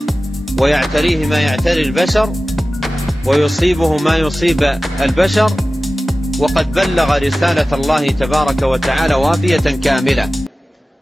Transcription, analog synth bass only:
0.08 G1
0.48 G1
0.83 G1
1.23 G2
1.58 G1
2.08 G1
2.48 G1
2.83 G1
3.23 G2
3.58 D2
4.08 G1
4.48 G1
4.83 G1
5.23 G2
5.58 G1
6.08 G1
6.48 G1
6.83 G1
7.23 G2
7.58 G1
8.08 G1
8.48 G1
8.83 G1
9.23 G2
9.58 G1
10.08 G1

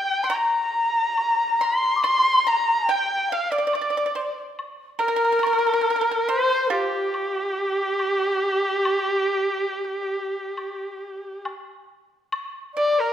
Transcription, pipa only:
0.24 C6
0.30 A#5
1.61 C6
2.04 C6
2.47 A#5
2.89 G5
3.32 F5
3.52 D5
3.58 D5
3.67 D5
3.75 D5
3.81 D5
3.90 D5
3.97 D5
4.06 D5
4.15 C5
4.99 A#4
5.08 A#4
5.16 A#4
5.25 A#4
5.32 A#4
5.39 A#4
5.47 A#4
5.53 A#4
5.59 A#4
5.67 A#4
5.74 A#4
5.81 A#4
5.90 A#4
5.96 A#4
6.01 A#4
6.11 A#4
6.29 C5
6.70 F4
7.55 F#4
8.08 G4
12.77 D5

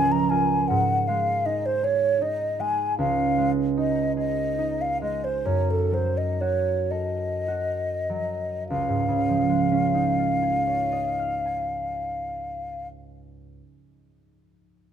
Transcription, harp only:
Already playing: C#2 F3 F4 A#4
0.31 F4 A#4
0.70 G#2
1.08 G#3
1.46 D#4
1.83 G#4
2.22 D#4
2.59 G#3
2.99 C#2
3.38 G#3
3.77 D#4
4.17 G#4
4.59 D#4
5.02 G#3
5.45 F#2
5.92 F#3
6.41 F#4
6.92 A4
7.48 F#4
8.10 F#3
8.70 C#2
8.89 G#2
9.08 C#3
9.29 F3
9.49 G#3
9.72 C#4
9.94 D#4
10.18 F4
10.42 G#4
10.67 C#5
10.92 D#5
11.19 F5
11.46 G#5

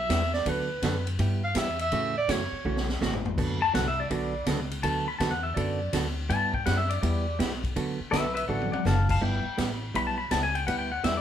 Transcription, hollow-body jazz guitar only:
0.10 G3 B3 E4 G4
0.46 D3 F#3 B3 F#4 A4
0.84 D3 F#3 B3 F#4 A4
1.19 G3 B3 E4 G4
1.56 G3 B3 E4 G4
1.92 C#3 E3 A3 C#4 F#4
2.29 C#3 E3 A3 C#4 F#4
2.65 C#3 E3 A3 C#4 F#4
3.01 C#3 E3 A3 C#4 F#4
3.38 D3 F#3 B3 F#4 A4
3.74 D3 F#3 B3 F#4 A4
4.11 D3 F#3 B3 F#4 A4
4.46 D3 F#3 B3 F#4 A4
4.84 D3 F#3 B3 F#4 A4
5.20 D3 F#3 B3 F#4 A4
5.56 D3 F#3 B3 F#4 A4
5.93 D3 F#3 B3 F#4 A4
6.29 G3 B3 E4 G4
6.66 G3 B3 E4 G4
7.03 G3 B3 E4 G4
7.39 G3 B3 E4 G4
7.76 D3 F#3 B3 F#4 A4
8.13 D3 F#3 B3 F#4 A4
8.49 D3 F#3 B3 F#4 A4
8.86 D3 F#3 B3 F#4 A4
9.21 G3 B3 E4 G4
9.58 G3 B3 E4 G4
9.94 G3 B3 E4 G4
10.31 G3 B3 E4 G4
10.68 G3 B3 E4 G4
11.04 G3 B3 E4 G4

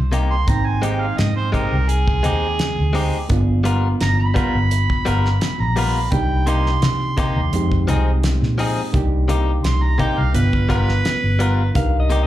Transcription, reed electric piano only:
Already playing: A#3 D4 D#4 G4
0.47 A#3 C4 D#4 G5
3.29 A#3 B3 D4 F4
6.11 A#3 D4 D#4 G4
7.53 G#3 C4 D#4 G4
8.93 A#3 D4 D#4 G4
10.33 B3 D4 F4 B4
11.74 D4 D#4 G4 A#4

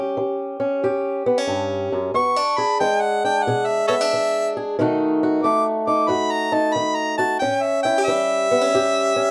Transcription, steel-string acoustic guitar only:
Already playing: A2 G3 C#4 G4
0.17 E3
0.60 C#4
0.83 E2 G4
1.26 B3
1.38 C#4
1.47 G2
1.92 F#2
2.14 E2 B3
2.36 D4
2.58 G#4
2.81 E3 G#3
3.24 D4
3.47 B2 G#4
3.89 B3
4.01 D4
4.13 E3
4.57 G#4
4.79 B2 D#3 A3 D#4 F#4
5.23 F#4
5.44 D#3 A3
5.87 D#4
6.08 F#2 F#4
6.52 D#4
6.76 D#3
7.19 F#4
7.42 A2 C#4
7.85 E4
7.98 G4
8.08 E3 G3
8.51 B3
8.61 C#4
8.74 E2 G4
9.16 C#4

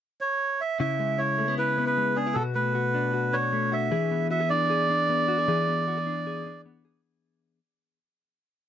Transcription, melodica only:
0.21 C#5
0.61 E5
0.80 E5
1.18 C#5
1.58 B4
1.86 B4
2.16 G#4
2.34 A4
2.55 B4
3.33 C#5
3.73 E5
4.31 E5
4.49 D5

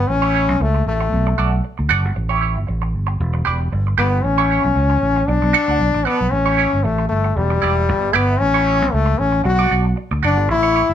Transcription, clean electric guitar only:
0.07 muted clean electric guitar stroke
0.22 E4 G4 C#5
0.34 E4 G4 C#5
0.48 muted clean electric guitar stroke
0.60 muted clean electric guitar stroke
0.75 muted clean electric guitar stroke
1.01 muted clean electric guitar stroke
1.27 muted clean electric guitar stroke
1.38 F#4 A4 D5
1.52 muted clean electric guitar stroke
1.63 muted clean electric guitar stroke
1.78 muted clean electric guitar stroke
1.89 F#4 A4 D5
2.04 muted clean electric guitar stroke
2.15 muted clean electric guitar stroke
2.29 E4 G4 C#5
2.41 E4 G4 C#5
2.56 muted clean electric guitar stroke
2.67 muted clean electric guitar stroke
2.82 muted clean electric guitar stroke
3.07 muted clean electric guitar stroke
3.34 muted clean electric guitar stroke
3.45 G4 B4 D5
3.61 muted clean electric guitar stroke
3.72 muted clean electric guitar stroke
3.87 muted clean electric guitar stroke
3.98 G4 B4 D5
4.13 muted clean electric guitar stroke
4.24 muted clean electric guitar stroke
4.38 E4 G4 C#5
4.50 E4 G4 C#5
4.64 muted clean electric guitar stroke
4.75 muted clean electric guitar stroke
4.90 muted clean electric guitar stroke
5.16 muted clean electric guitar stroke
5.28 muted clean electric guitar stroke
5.42 muted clean electric guitar stroke
5.53 F#4 A4 D5
5.69 F#4 A4 D5
5.79 muted clean electric guitar stroke
5.94 muted clean electric guitar stroke
6.05 F#4 A4 D5
6.20 muted clean electric guitar stroke
6.31 muted clean electric guitar stroke
6.46 E4 G4 C#5
6.57 E4 G4 C#5
6.72 muted clean electric guitar stroke
6.84 muted clean electric guitar stroke
6.98 muted clean electric guitar stroke
7.24 muted clean electric guitar stroke
7.50 muted clean electric guitar stroke
7.62 E4 G4 D5
7.77 muted clean electric guitar stroke
7.88 muted clean electric guitar stroke
8.02 muted clean electric guitar stroke
8.13 E4 G4 D5
8.29 muted clean electric guitar stroke
8.40 muted clean electric guitar stroke
8.54 E4 G4 C#5
8.66 E4 G4 C#5
8.80 muted clean electric guitar stroke
8.91 muted clean electric guitar stroke
9.06 muted clean electric guitar stroke
9.32 muted clean electric guitar stroke
9.44 muted clean electric guitar stroke
9.59 F#4 A4 D5
9.70 F#4 A4 D5
9.85 muted clean electric guitar stroke
9.96 muted clean electric guitar stroke
10.11 muted clean electric guitar stroke
10.23 F#4 A4 D5
10.38 muted clean electric guitar stroke
10.49 muted clean electric guitar stroke
10.63 E4 G4 C#5
10.74 E4 G4 C#5
10.89 muted clean electric guitar stroke

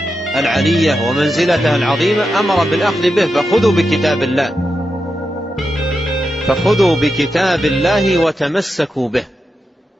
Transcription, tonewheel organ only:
Already playing: G3 D#4 F4 A4
1.26 G3 A3
1.31 B3 C4
1.37 D4 E4
1.43 F4 G4
1.48 A4 B4
1.53 A#3 C4 D4 A#4 C5
5.56 C4 D4 G#4 A#4

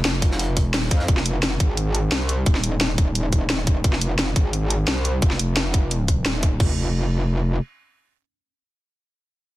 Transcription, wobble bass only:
0.05 F1
0.65 E1
0.91 F2
1.08 F1
1.60 G#1
2.12 C2
2.46 D#1
3.84 F1
4.36 G#1
4.88 C2
5.22 F1
5.39 F1
6.26 D#1
6.60 F1

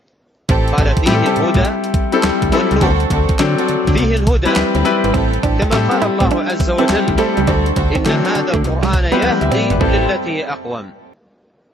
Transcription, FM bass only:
0.49 A1
0.78 A1
1.08 A2
1.37 A2
1.55 A2
2.24 D2
2.42 D2
2.72 C#2
2.82 D2
3.11 D2
3.40 D3
3.69 D3
3.88 D3
3.98 C2
4.57 D2
4.75 D2
5.04 G#1
5.15 A1
5.44 A1
5.73 A2
6.02 A2
6.21 A2
6.90 D2
7.08 D2
7.38 C#2
7.48 D2
7.77 D2
8.07 D3
8.36 D3
8.54 D3
8.65 C2
9.23 D2
9.42 D2
9.71 G#1
9.81 A1

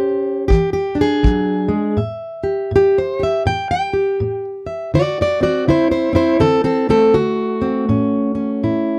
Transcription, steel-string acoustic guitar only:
Already playing: A2 C#4 G4 C5
0.48 E3 G4
0.73 G4
0.95 D4
1.01 G#4
1.23 F#3
1.68 G#3
1.97 A2 E5
2.44 G4
2.71 A2
2.76 G4
2.98 C5
3.20 G4 E5
3.46 A2 G5
3.71 G5
3.93 G4
4.20 A2
4.67 E5
4.94 D3 F#4 D5
5.21 F#4 D5
5.41 C4 F#4 D5
5.68 D3 E4 C5
5.91 E4 C5
6.13 C4 E4 C5
6.40 D3 C4 A4
6.64 C4 A4
6.89 A3 C4 A4
7.14 D3 F#4
7.62 C4
7.89 A2 C#4
8.35 C#4
8.63 A2 E4

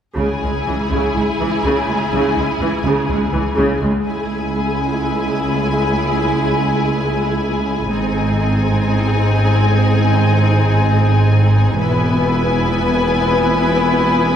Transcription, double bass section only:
0.17 C#2
0.43 C#2
0.67 C#2
0.91 C#2
1.15 C#2
1.40 C#2
1.64 C#2
1.88 C#2
2.12 C#2
2.37 C#2
2.60 C#2
2.84 C#2
3.08 C#2
3.33 C#2
3.57 C#2
3.81 C#2
4.05 C#2
7.92 G#1
11.79 E1

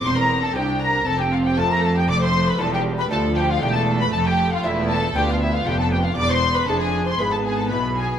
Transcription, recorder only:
0.05 C6
0.19 A#5
0.43 A5
0.56 G5
0.82 A#5
1.07 A5
1.21 G5
1.34 F5
1.46 G5
1.57 A5
1.71 A#5
1.84 A5
1.96 G5
2.08 D6
2.23 C6
2.48 B5
2.60 A5
2.74 G5
2.98 B5
3.12 A5
3.37 G5
3.49 F5
3.62 G5
3.74 A5
4.01 B5
4.14 A5
4.26 G5
4.51 F5
4.63 E5
4.89 A5
5.15 G5
5.29 F5
5.41 E5
5.53 F5
5.67 G5
5.78 A5
5.91 G5
6.03 F5
6.18 D6
6.31 C6
6.56 B5
6.69 A5
6.84 G#5
7.09 C6
7.22 B5
7.35 A5
7.49 G#5
7.60 A5
7.74 B5
8.01 G#5

